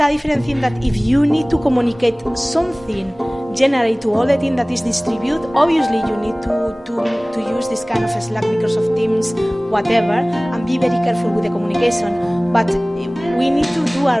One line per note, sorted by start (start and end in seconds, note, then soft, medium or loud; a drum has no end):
0.34 4.09 A#2 soft
1.30 2.21 A#3 soft
1.30 2.21 C4 soft
1.30 2.22 F4 soft
2.25 3.16 A#3 soft
2.25 3.16 C4 soft
2.25 3.16 F4 soft
3.19 4.10 A#3 soft
3.19 4.10 C4 soft
3.19 4.11 F4 soft
4.14 7.90 F2 soft
5.06 5.99 A#3 soft
5.06 5.99 C4 soft
5.06 5.99 F4 soft
5.54 5.76 A#5 soft
5.79 6.00 G5 soft
6.03 6.95 A#3 soft
6.03 6.95 C4 soft
6.03 6.95 F4 soft
6.03 6.47 F5 soft
6.50 6.94 D#5 soft
6.97 7.90 A#3 soft
6.97 7.90 C4 soft
6.97 7.90 F4 soft
6.97 7.42 D5 soft
7.46 7.90 C5 soft
7.92 11.69 A#2 soft
7.92 14.17 A#3 soft
7.92 14.17 C4 soft
7.92 14.17 F4 soft
7.92 8.08 F4 medium
7.92 14.17 C5 soft
8.41 9.83 F3 soft
8.41 9.37 A4 medium
8.90 10.32 C4 soft
9.37 9.85 G4 medium
9.85 10.79 F3 soft
9.85 10.29 F4 medium
10.33 11.26 C4 soft
10.33 10.45 D#4 medium
10.81 12.21 F3 soft
10.81 11.73 F4 medium
11.27 12.68 C4 soft
11.74 14.17 F2 soft
11.74 12.68 F4 medium
12.22 13.61 F3 soft
12.68 14.08 C4 soft
12.68 13.15 G4 medium
13.16 13.79 F4 medium
13.62 14.17 F3 soft
13.62 snare soft
13.79 14.05 D#4 medium
13.86 snare soft
14.09 14.17 C4 soft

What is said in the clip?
a different thing that if you need to communicate something generate to all the team that is distributed, obviously you need to, to, to use this kind of Slack, Microsoft Teams, whatever, and be very careful with the communication. But we need to do a